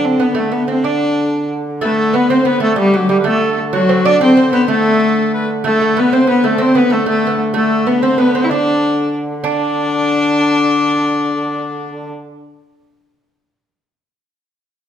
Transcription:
Already playing: hurdy-gurdy D3, lute D4
0.05 viola da gamba C4
0.20 lute B3, viola da gamba B3
0.35 lute A3, viola da gamba A3
0.52 lute B3, viola da gamba B3
0.68 lute C4, viola da gamba C4
0.84 viola da gamba D4, lute D4
1.81 hurdy-gurdy D3, lute A3, viola da gamba A3, shawm A4 B4
1.90 shawm A4
1.98 shawm A4
2.14 lute B3, viola da gamba B3, shawm B4
2.30 lute C4, viola da gamba C4, shawm C5
2.45 lute B3, viola da gamba B3, shawm B4
2.60 lute A3, viola da gamba A3, shawm A4
2.76 lute G3, viola da gamba G3, shawm G4
2.94 lute F#3, viola da gamba F#3
3.09 lute G3, viola da gamba G3, shawm G4
3.20 shawm B4
3.24 lute A3, viola da gamba A3, shawm A4
3.73 lute F#3, viola da gamba F#3, shawm F#4
3.89 lute C4
4.05 lute D4, viola da gamba D4, shawm D5
4.21 lute C4, viola da gamba C4, shawm C5
4.37 lute C4
4.53 lute B3, viola da gamba B3
4.68 lute A3, viola da gamba A3, shawm A4
5.34 shawm B4
5.64 hurdy-gurdy D3, lute A3, viola da gamba A3, shawm A4
5.82 lute A3
5.97 lute B3, viola da gamba B3, shawm B4
6.13 lute C4, viola da gamba C4, shawm C5
6.27 lute B3, viola da gamba B3, shawm B4
6.44 lute A3, viola da gamba A3, shawm A4
6.58 lute C4, viola da gamba C4, shawm C5
6.75 lute B3, viola da gamba B3, shawm B4
6.90 lute A3, viola da gamba A3, shawm A4
7.06 lute A3, viola da gamba A3, shawm A4
7.27 lute B3
7.54 lute A3, viola da gamba A3, shawm A4
7.87 lute B3, viola da gamba B3
8.02 viola da gamba C4, lute C4, shawm C5
8.18 lute B3, viola da gamba B3, shawm B4
8.35 lute C4, shawm C5
8.44 viola da gamba E4
8.49 viola da gamba D4, lute D4, shawm D5
9.43 hurdy-gurdy D3, lute D4, viola da gamba D4, shawm D5

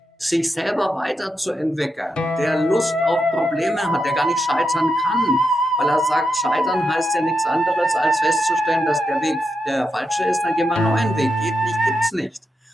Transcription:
Already playing: koto E3
2.16 koto E3
2.21 shakuhachi E5
3.83 shakuhachi B5
6.73 shakuhachi G#5
7.23 shakuhachi A5
8.68 shakuhachi G#5
10.08 shakuhachi G#5
10.76 koto A2, shakuhachi A5

